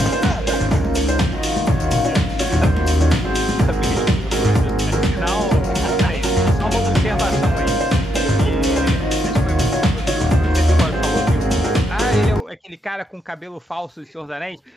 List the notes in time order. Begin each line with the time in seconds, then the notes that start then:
Already playing: D#4 A#4 F5
0.11 C#3 C#4 D#4 F4 C5, tambourine, cabasa
0.22 kick, snare, tambourine, cabasa, shaker
0.30 C6
0.36 tambourine
0.47 C#3 C#4 D#4 F4 C5, open hi-hat, tambourine, high conga, cabasa, shaker
0.51 F5
0.59 G#1, tambourine, cabasa
0.71 C#2 C#3 C#4 D#4 F4 A#4, kick, tambourine, cabasa, shaker
0.85 tambourine, high conga
0.94 open hi-hat, tambourine, cabasa, shaker
1.08 C#3 C#4 D#4 F4 C5, closed hi-hat, tambourine, cabasa
1.19 kick, snare, tambourine, high conga, cabasa, shaker
1.32 D#3 D#4 F4 F#4 D#5, tambourine
1.43 C#4, open hi-hat, tambourine, cabasa, shaker
1.56 tambourine, high conga, cabasa
1.66 D#2 D#3 D#4 F4 F#4 C#5, kick, tambourine, cabasa, shaker
1.80 closed hi-hat, tambourine
1.91 A#1, open hi-hat, tambourine, high conga, cabasa, shaker
1.99 F#4
2.04 D#3 D#4 F4 F#4 C#5, tambourine, cabasa
2.15 kick, snare, tambourine, cabasa, shaker
2.28 snare, tambourine
2.39 D#3 D#4 F4 F#4 C#5, open hi-hat, tambourine, high conga, cabasa, shaker
2.52 D#1, tambourine, cabasa
2.63 D#2 D#3 D#4 F4 F#4 C5, kick, tambourine, cabasa, shaker
2.76 snare, tambourine, high conga
2.86 open hi-hat, tambourine, cabasa, shaker
3.01 D#3 D#4 F4 F#4 C#5, tambourine, cabasa
3.11 kick, snare, tambourine, high conga, cabasa, shaker
3.24 G#2 C4 F#4 G#4 C5, tambourine
3.35 open hi-hat, tambourine, cabasa, shaker
3.48 snare, tambourine, high conga, cabasa
3.59 G#1 G#2 C4 F#4 G#4 A#4, kick, tambourine, cabasa, shaker
3.72 A#4, closed hi-hat, tambourine
3.83 D#1, open hi-hat, tambourine, high conga, cabasa, shaker
3.96 G#2 C4 F#4 G#4 A#4, tambourine, cabasa
4.07 kick, snare, tambourine, cabasa, shaker
4.21 tambourine
4.31 G#2 C4 F#4 G#4 A#4, open hi-hat, tambourine, high conga, cabasa, shaker
4.44 G#2, tambourine, cabasa
4.55 G#1 G#2 C4 F#4 G#4 A#4, kick, tambourine, cabasa, shaker
4.68 tambourine, high conga
4.79 open hi-hat, tambourine, cabasa, shaker
4.92 G#2 C4 F#4 G#4 A#4, closed hi-hat, tambourine, cabasa
5.03 kick, snare, tambourine, high conga, cabasa, shaker
5.16 F#3 C#4 F4 F#4 C#5, tambourine
5.27 F5, open hi-hat, tambourine, cabasa, shaker
5.39 tambourine, high conga, cabasa
5.51 F#1 F#3 C#4 F4 F#4 A#4, kick, tambourine, cabasa, shaker
5.64 closed hi-hat, tambourine
5.75 C#2, open hi-hat, tambourine, high conga, cabasa, shaker
5.88 F#3 C#4 F4 F#4 A#4, tambourine, cabasa
5.99 kick, snare, tambourine, cabasa, shaker
6.12 snare, tambourine
6.23 F#3 C#4 F4 F#4 A#4, open hi-hat, tambourine, high conga, cabasa, shaker
6.36 F#2, tambourine, cabasa
6.47 F#1 F#3 C#4 F4 F#4 G#4, kick, tambourine, cabasa, shaker
6.60 snare, tambourine, high conga
6.71 snare, open hi-hat, tambourine, cabasa, shaker
6.85 tambourine, cabasa
6.95 C#2 F#3 C#4 F4 F#4 C#5, kick, snare, tambourine, high conga, cabasa, shaker
7.08 C#2, tambourine
7.19 C#2, open hi-hat, tambourine, cabasa, shaker
7.32 C#3 C#4 F4 F#4 G#4, snare, tambourine, high conga, cabasa
7.43 C#2 C#3 C#4 D#4 F4 C5, kick, tambourine, cabasa, shaker
7.56 closed hi-hat, tambourine
7.62 C5
7.67 G#1, open hi-hat, tambourine, high conga, cabasa, shaker
7.80 C#3 C#4 D#4 F4 C5, tambourine, cabasa
7.91 kick, snare, tambourine, cabasa, shaker
8.04 tambourine
8.14 C#3 C#4 D#4 F4 C5, open hi-hat, tambourine, high conga, cabasa, shaker
8.28 G#1, tambourine, cabasa
8.39 C#2 C#3 C#4 D#4 F4 A#4, kick, tambourine, cabasa, shaker
8.52 tambourine, high conga
8.63 open hi-hat, tambourine, cabasa, shaker
8.76 C#3 C#4 D#4 F4 C5, closed hi-hat, tambourine, cabasa
8.87 kick, snare, tambourine, high conga, cabasa, shaker
9.00 D#3 D#4 F4 F#4 D#5, tambourine
9.11 F5, open hi-hat, tambourine, cabasa, shaker
9.24 tambourine, high conga, cabasa
9.35 D#2 D#3 D#4 F4 F#4 C#5, kick, tambourine, cabasa, shaker
9.48 closed hi-hat, tambourine
9.55 F#5, high conga
9.59 A#1, open hi-hat, tambourine, cabasa, shaker
9.72 D#3 D#4 F4 F#4 C#5, tambourine, cabasa
9.83 kick, snare, tambourine, cabasa, shaker
9.96 snare, tambourine
10.07 D#3 D#4 F4 F#4 C#5, open hi-hat, tambourine, high conga, cabasa, shaker
10.20 D#1, tambourine, cabasa
10.31 D#2 D#3 D#4 F4 F#4 C5, kick, tambourine, cabasa, shaker
10.44 snare, tambourine, high conga
10.55 open hi-hat, tambourine, cabasa, shaker
10.68 D#3 D#4 F4 F#4 C#5, tambourine, cabasa
10.79 kick, snare, tambourine, high conga, cabasa, shaker
10.92 G#2 C4 F#4 G#4 C5, tambourine
11.03 G#4, open hi-hat, tambourine, cabasa, shaker
11.15 snare, tambourine, high conga, cabasa
11.22 C6
11.27 G#1 G#2 C4 F#4 G#4 A#4, kick, tambourine, cabasa, shaker
11.40 closed hi-hat, tambourine
11.51 D#1, open hi-hat, tambourine, high conga, cabasa, shaker
11.64 G#2 C4 F#4 G#4 A#4, tambourine, cabasa
11.73 A#5, kick, snare, tambourine, cabasa, shaker
11.88 tambourine
11.99 G#2 C4 F#4 G#4 A#4, open hi-hat, tambourine, high conga, cabasa, shaker
12.11 G#2, tambourine, cabasa
12.23 G#1 G#2 C4 F#4 G#4 A#4, kick, tambourine, cabasa, shaker
12.36 tambourine, high conga